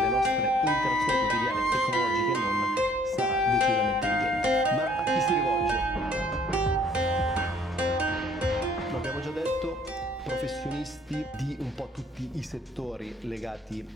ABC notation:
X:1
M:4/4
L:1/8
Q:1/4=144
K:Fdor
V:1 name="Flute"
g3 =b4 c'- | c' =b2 c'3 z g- | g3 f3 e a- | a6- a z |
[K:Cm] z8 | z8 | z8 | z8 |]
V:2 name="Cuban tres"
G C2 E2 C E2 | C F2 E2 c2 G- | G C2 E2 C E2 | C F2 E2 c2 G |
[K:Cm] z C2 E2 C E2 | C F2 E2 c2 G- | G C2 E2 C E2 | C F2 E2 c2 F |]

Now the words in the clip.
le nostre interazioni quotidiane tecnologiche e non sarà decisamente evidente. Ma a chi si rivolge? Lo abbiamo già detto, professionisti di un po' tutti i settori legati